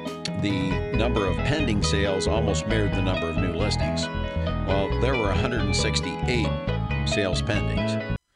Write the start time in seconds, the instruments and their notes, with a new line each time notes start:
Already playing: clean electric guitar E2 G#3 B3 D#4
0.05 clean electric guitar G#4 D#5, snare
0.28 clean electric guitar D#4, high tom
0.39 mid tom
0.49 clean electric guitar E2 B4, mid tom
0.61 floor tom
0.71 fingered electric bass E1, clean electric guitar E2 D#4 G#4 B4
0.94 fingered electric bass B1, clean electric guitar B3 B4
1.16 clean electric guitar D#4 B4 D#5
1.27 fingered electric bass E1
1.37 fingered electric bass E1, clean electric guitar G#3 G#4 E5
1.59 fingered electric bass E1, clean electric guitar G#4 D#5
1.82 fingered electric bass D#2, clean electric guitar B4 D#5
2.04 clean electric guitar E2 G#4 B4
2.27 fingered electric bass D#2, clean electric guitar D#4
2.36 fingered electric bass D#2
2.48 clean electric guitar E2 D#4 C#5
2.69 fingered electric bass G#1, clean electric guitar E2 D#4 B4 D#5
2.92 fingered electric bass G#1, clean electric guitar B3 B4
3.14 clean electric guitar D#4 D#5 E5
3.36 fingered electric bass G#1, clean electric guitar G#3 D#5 E5
3.59 fingered electric bass E1, clean electric guitar D#4 G#4
3.81 fingered electric bass E2, clean electric guitar G#4 E5
4.03 clean electric guitar E2 B4 C#5
4.14 fingered electric bass E1
4.24 clean electric guitar D#4
4.36 fingered electric bass E2
4.47 fingered electric bass E1, clean electric guitar E2 D#4 D#5
4.69 fingered electric bass E1, clean electric guitar E2 D4 G#4 B4
4.90 fingered electric bass B1, clean electric guitar C#4 B4
5.13 clean electric guitar D4 B4 D5
5.25 fingered electric bass E1
5.35 fingered electric bass E1, clean electric guitar G#3 G#4 E5
5.56 fingered electric bass E1, clean electric guitar G#4 D5
5.79 fingered electric bass D2, clean electric guitar B4 D5
6.00 clean electric guitar E2 G#4 B4
6.22 fingered electric bass D2, clean electric guitar B3
6.34 fingered electric bass D2, clean electric guitar D4
6.44 clean electric guitar E2 D4 C#5
6.67 fingered electric bass A1, clean electric guitar A2 G#4 B4 D#5
6.89 fingered electric bass C#2, clean electric guitar D#4 B4
7.12 clean electric guitar G#4 D#5 E5
7.33 fingered electric bass C#2, clean electric guitar C#4 D#5 E5
7.54 fingered electric bass A1, clean electric guitar G#4 C#5
7.76 fingered electric bass A2, clean electric guitar B4 E5
8.00 clean electric guitar A2 B4 C#5
8.10 fingered electric bass A1